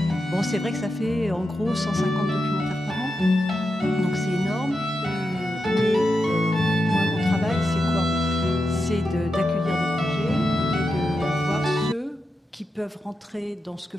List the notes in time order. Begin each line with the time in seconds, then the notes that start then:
Already playing: E2 G3 E4
0.10 D3 F#5
0.41 B3
0.72 D4
1.03 E2
1.34 E3
1.65 G3 D5
1.96 D3 A3 D4 F#4
2.28 A3 E5
2.60 D4 F#5
2.90 C#3 A5
3.19 F#3 A5
3.49 A3 E5
3.80 D3 A3 D4 F#4 F#5
4.12 A3
4.42 B3
4.73 D3 E5
5.05 C#3 F#5
5.34 B2 F#5
5.64 A2 E3 C#4 A4 A5
5.94 C#4 B5
6.24 E3 C#6
6.54 A5
6.58 A2
6.88 G2 A5
7.19 F#2 F#5
7.49 E2 B3 G4 B4 E5
7.84 B3
8.12 E3
8.42 B2
8.75 B3
9.05 G4
9.33 E2 A4 D5
9.66 D4 F#5
9.98 D3 E5
10.28 A2 E5
10.58 B2
10.73 F#5
10.88 C#3 G5
11.19 D2 D3 F#4 D5 F#5
11.51 E4
11.64 F#4 A5
11.77 B5
11.81 A3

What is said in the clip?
Bon, c'est vrai que ça fait en gros 150 documentaires par an. Donc c'est énorme. Euh, mais euh, moi, mon travail, c'est quoi? C'est de- d'accueillir des projets et de voir ceux qui peuvent rentrer dans ce que